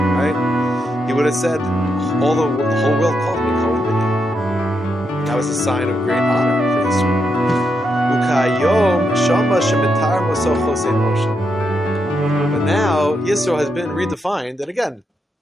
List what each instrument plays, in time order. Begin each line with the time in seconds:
Already playing: cello F#2, harp B3 D4 F#4, harmonium B3 D4 F#4, flugelhorn B4
0.22 flugelhorn B4
0.34 cello B2, harp E4, flugelhorn B4
0.84 cello B2, flugelhorn F#4
1.09 harp F#4
1.34 harp B3
1.59 cello F#2, harp D4
1.84 harp F#4
2.09 cello B2, harp E4
2.34 harp F#4
2.59 cello A2, harmonium A3 C#4 F#4, harp E4, flugelhorn C#5
2.84 harp C#4
3.10 flugelhorn B4
3.34 cello E2, harp F#4, flugelhorn A4
3.72 flugelhorn A4
3.84 cello A2, harp E4, flugelhorn A4
4.34 cello G2, harmonium G3 D4 A4, flugelhorn E4
4.59 harp G4
4.84 harp C#4
5.09 cello D3, harp D4
5.34 harp F#4
5.59 cello G2, harp E4
5.84 harp F#4
6.09 cello B2, harmonium B3 F#4, harp D4, flugelhorn E5
6.34 harp B3
6.60 flugelhorn D5
6.84 cello F#2, harp F#4, flugelhorn B4
7.23 flugelhorn B4
7.34 cello B2, harp E4, flugelhorn B4
7.84 cello B2, flugelhorn F#5
8.09 harp F#4
8.34 harp B3, flugelhorn E5
8.58 cello F#2, harp D4, flugelhorn D5
8.84 harp F#4
8.97 flugelhorn D5
9.09 cello B2, harp E4, flugelhorn D5
9.35 harp F#4
9.59 cello A2, harmonium A3 C#4, harp E4, flugelhorn C#5
9.84 harp C#4
10.10 flugelhorn B4
10.34 cello E2, harp F#4, flugelhorn A4
10.61 flugelhorn F#4
10.84 cello A2, harp E4, flugelhorn B4
10.93 flugelhorn C#5
10.98 flugelhorn B4
11.35 cello G2, harmonium G3 D4 A4, flugelhorn A4
11.60 harp G4
11.85 harp C#4
12.10 cello D3, harp D4
12.35 harp F#4
12.60 cello G2, harp E4
12.85 harp F#4
13.10 cello B2, harp B3
13.36 flugelhorn D5
13.60 harp D4, flugelhorn C#5
13.85 cello F#2, harp B3, flugelhorn B4